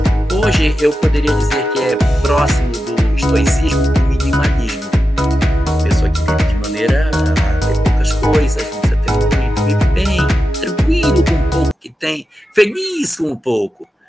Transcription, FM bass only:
X:1
M:4/4
L:1/16
Q:"Swing 16ths" 1/4=123
K:C#dor
V:1 name="FM bass" clef=bass
G,,,3 G,,, G,,, z4 z G,,,2 z4 | C,,3 C,, C,, z4 z C,,2 C,,2 C,,2 | C,,3 C,, C,, z4 z C,,2 C,,2 D,,2 | D,,3 D,, D,, z4 z D,,2 D,,2 G,,,2 |
G,,,3 G,,, z6 G,,,2 G,,,2 G,,2 | C,,3 C,, C,, z4 z C,,2 C,,2 C,,2 |]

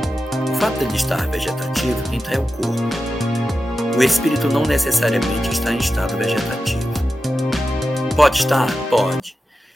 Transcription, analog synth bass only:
X:1
M:4/4
L:1/8
Q:1/4=104
K:Cphr
V:1 name="Analog synth bass" clef=bass
C,, C, C,, C, C,, C, C,, C, | B,,, B,, B,,, B,, B,,, B,, B,,, B,, | B,,, B,, B,,, B,, B,,, B,, B,,, B,, | C,, C, C,, C, C,, C, C,, C, |]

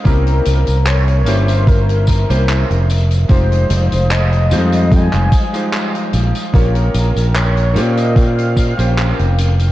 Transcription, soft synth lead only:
X:1
M:4/4
L:1/16
Q:"Swing 16ths" 1/4=74
K:Bbdor
V:1 name="Soft synth lead"
B4 d3 c B6 z2 | c4 e4 a4 z4 | B4 d3 e f6 z2 |]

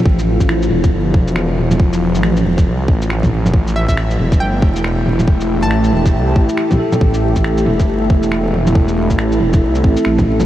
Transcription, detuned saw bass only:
X:1
M:4/4
L:1/16
Q:"Swing 16ths" 1/4=138
K:Am
V:1 name="Detuned saw bass" clef=bass
A,,,3 A,,,3 E,,,2 G,,,2 E,,,6- | E,,,3 A,,,3 E,,,2 C,,2 A,,,4- A,,, E,,, | A,,,3 A,,,3 E,,,2 G,,,2 E,,,6- | E,,,3 A,,,3 E,,,2 C,,2 A,,, z4 z |
A,,,3 A,,,3 E,,,2 G,,,2 E,,,6- | E,,,3 A,,,3 E,,,2 C,,2 A,,, z A,,,4 |]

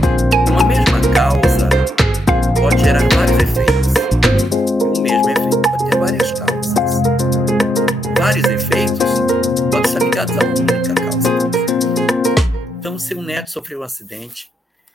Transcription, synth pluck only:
X:1
M:4/4
L:1/16
Q:"Swing 16ths" 1/4=107
K:Fm
V:1 name="Synth pluck"
z2 a2 a4 f8 | f3 f4 z8 z | z4 a4 a8 | f12- f2 z2 |
z16 | z16 |]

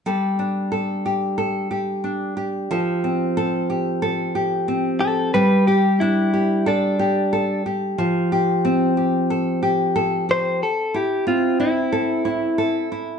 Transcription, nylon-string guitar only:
X:1
M:4/4
L:1/8
Q:"Swing 16ths" 1/4=91
K:Gmix
V:1 name="Nylon-string guitar"
[G,A] D A G A G D G | [F,A] C A G A G C G | G, G D G A G A G | F, G C G A G A G |
z E C E A E A E |]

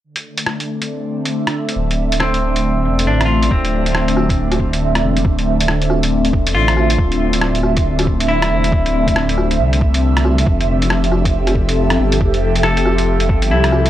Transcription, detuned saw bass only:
X:1
M:4/4
L:1/8
Q:"Swing 16ths" 1/4=138
K:Dm
V:1 name="Detuned saw bass" clef=bass
z8 | D,,,4- D,,, E,,, A,,,2 | D,,,6- D,,, E,,, | D,,,4- D,,, E,,, A,,,2 |
D,,,6- D,,, E,,, | D,,,4 C,,4 | F,,,6- F,,, G,,, | F,,,4- F,,, G,,, C,,2 |]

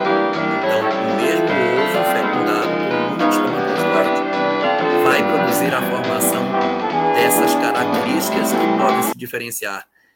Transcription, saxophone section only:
X:1
M:4/4
L:1/8
Q:"Swing" 1/4=210
K:C
V:1 name="Saxophone section"
[E,_B,DG]2 [G,DE_B]2 [A,EG^c] [G,^CEA] [G,A,CE]2 | [F,CEA]2 [A,EFc]2 [A,EFc] [CFAd]2 [A,EFc] | [F,_C_E_A]2 [_A,EF_B]2 [A,EF_c] z [F,A,CE]2 | [E,B,DG]2 [G,DEB]2 [G,DEB] [G,DEc] [G,DEB]2 |
[CFAd] [F,CDA]2 [G,DFB]4 z | z8 | z8 | z8 |]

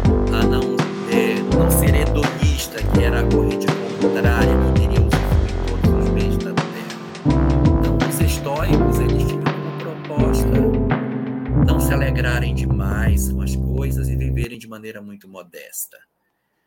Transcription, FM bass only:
X:1
M:4/4
L:1/16
Q:"Swing 16ths" 1/4=83
K:C
V:1 name="FM bass" clef=bass
G,,,3 z4 z C,,2 A,,,2 z3 G,,, | _B,,,3 z4 z C,,2 A,,,2 G,,,2 F,,,2 | G,,,3 z4 z C,,2 A,,,2 z3 G,,, | _B,,,3 z4 z A,,,2 G,,,2 z3 =B,,, |
C,,16 |]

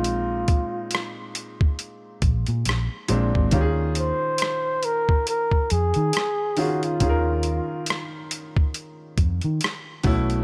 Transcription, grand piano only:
X:1
M:4/4
L:1/8
Q:"Swing 16ths" 1/4=69
K:Bbm
V:1 name="Grand piano"
[B,,A,CE]3 z4 [B,,A,C=D] | [E,DF=GA]4 z3 [E,DFA] | [E,DFAB]4 z3 [=B,,=A,^C=E] |]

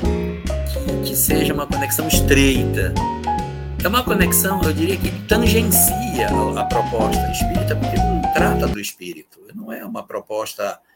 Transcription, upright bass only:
X:1
M:3/4
L:1/8
Q:"Swing" 1/4=144
K:Ebdor
V:1 name="Upright bass" clef=bass
E,,2 D,,2 C,,2 | B,,, z A,,,2 F,,,2 | A,,,2 E,,2 D,,2 | E,, z F,,2 G,,2 |
A,, z F,,2 D,,2 | E,,2 C,,2 (3D,, A,,, G,,, | A,,,2 B,,, z D,,2 |]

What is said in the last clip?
que, que seja uma conexão estreita. É uma conexão, eu diria que tangencia a, a proposta espírita, porque ele não trata do espírito, não é uma proposta